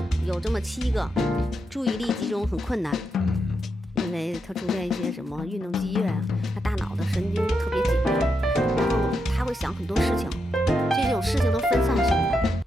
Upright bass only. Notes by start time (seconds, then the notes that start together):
0.11 D#2
0.46 D2
0.81 C2
0.92 A1
1.03 F1
1.16 A#1
6.78 G2
7.13 F2
7.49 D2
7.85 A#1
8.05 muted upright bass stroke
8.20 C2
8.55 A1
8.90 A#1
9.12 muted upright bass stroke
9.26 C2
9.47 muted upright bass stroke
9.61 F2
9.96 D#2
10.31 F2
10.67 A2
11.02 G2
11.37 F2
11.59 muted upright bass stroke
11.73 C2
12.08 E2
12.19 C2
12.30 A#1
12.42 F1